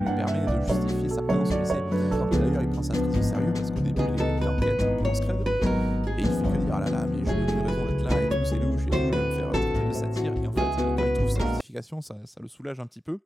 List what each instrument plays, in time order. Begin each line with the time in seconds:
Already playing: nylon-string guitar G2, grand piano E3 A#3 D4 G5
0.06 upright bass G2, nylon-string guitar E3 A#3 D4, grand piano F#5, closed hi-hat
0.27 grand piano E5, cross-stick, closed hi-hat
0.47 upright bass C2, grand piano D5, kick, closed hi-hat
0.67 upright bass B1, nylon-string guitar B2 F#3 A3 D4, grand piano C#5, kick, closed hi-hat
0.88 grand piano F#4, cross-stick, closed hi-hat
1.08 grand piano A4, closed hi-hat
1.27 grand piano D3 A3 C#5, nylon-string guitar F#3 A3 D4, kick, closed hi-hat
1.50 nylon-string guitar F#2, upright bass F#2, grand piano D5, kick, cross-stick, closed hi-hat
1.70 upright bass F#2, grand piano C#5, closed hi-hat
1.91 nylon-string guitar F#3 A3 D4, grand piano B4, closed hi-hat
2.11 upright bass B1, grand piano A4, kick, closed hi-hat
2.31 upright bass C#2, nylon-string guitar C#3 F3 B3 D4, grand piano F3 B3 D4 G#4, kick, cross-stick, closed hi-hat
2.53 closed hi-hat
2.73 closed hi-hat
2.93 nylon-string guitar F3 B3 D4, kick, cross-stick, closed hi-hat
3.14 upright bass G#1, nylon-string guitar G#2, kick, closed hi-hat
3.34 upright bass G#1, nylon-string guitar F3 B3 D4, closed hi-hat
3.55 cross-stick, closed hi-hat
3.76 upright bass C#2, kick, closed hi-hat
3.95 upright bass C#2, nylon-string guitar C#3 E3 B3 D#4, grand piano G#4 B4 D#5, kick, closed hi-hat
3.99 nylon-string guitar G#4
4.17 nylon-string guitar E3 B3 D#4 A4, cross-stick, closed hi-hat
4.37 closed hi-hat
4.41 nylon-string guitar B4
4.58 upright bass G#1, kick, closed hi-hat
4.62 nylon-string guitar B4
4.78 upright bass G#1, nylon-string guitar G#2 E3 B3 D#4, kick, cross-stick, closed hi-hat
5.00 upright bass G#1, closed hi-hat
5.05 nylon-string guitar C#5
5.21 closed hi-hat
5.41 closed hi-hat
5.46 nylon-string guitar B4
5.59 upright bass G#1, nylon-string guitar G#2 F#3 B3 D#4, grand piano F#4 A#4, kick, cross-stick, closed hi-hat
5.63 grand piano B3 D#5, nylon-string guitar A#4
5.82 closed hi-hat
6.03 nylon-string guitar G#4, closed hi-hat
6.23 upright bass D#2, nylon-string guitar F3 B3 C#4, kick, cross-stick, closed hi-hat
6.42 upright bass G1, nylon-string guitar G2, grand piano F4 B4 C#5, kick, closed hi-hat
6.47 grand piano D4
6.64 upright bass D2, closed hi-hat
6.85 nylon-string guitar F3 B3 C#4, cross-stick, closed hi-hat
7.07 closed hi-hat
7.23 nylon-string guitar F#3, grand piano A3 G#4
7.27 upright bass F#1, nylon-string guitar A3 E4 G#4, grand piano C#5 E5, kick, closed hi-hat
7.47 nylon-string guitar A3 E4 G#4, cross-stick, closed hi-hat
7.68 nylon-string guitar B4, closed hi-hat
7.88 upright bass C#2, kick, closed hi-hat
8.09 upright bass C#2, nylon-string guitar C#3 A3 E4 G#4 B4, kick, cross-stick, closed hi-hat
8.30 upright bass C#2, nylon-string guitar C#5, closed hi-hat
8.50 nylon-string guitar A3 E4 G#4, closed hi-hat
8.71 closed hi-hat
8.88 upright bass D2, nylon-string guitar D3 C4 E4, grand piano C4 F#4 A4, kick, cross-stick, closed hi-hat
8.92 nylon-string guitar F#4 C5, grand piano E5
9.13 nylon-string guitar B4, closed hi-hat
9.33 closed hi-hat
9.53 upright bass A1, nylon-string guitar C4 E4 F#4 A4, kick, cross-stick, closed hi-hat
9.74 upright bass A1, nylon-string guitar A2, kick, closed hi-hat
9.93 upright bass A1, grand piano F#4 A4 C5 E5, closed hi-hat
10.15 nylon-string guitar C4 E4 F#4, cross-stick, closed hi-hat
10.36 kick, closed hi-hat
10.54 upright bass C#2, nylon-string guitar C#3 B3 E4 F#4 G#4, grand piano F#4 B4 D#5, kick, closed hi-hat
10.59 grand piano E5
10.77 nylon-string guitar B3 E4 F#4, cross-stick, closed hi-hat
10.98 nylon-string guitar B4, closed hi-hat
11.18 upright bass G#1, kick, closed hi-hat
11.35 upright bass A#1, grand piano F#4 G#4 D5, nylon-string guitar C5, kick, cross-stick, closed hi-hat
11.39 nylon-string guitar A#2 G#3 D4 F#4 A#4, grand piano F5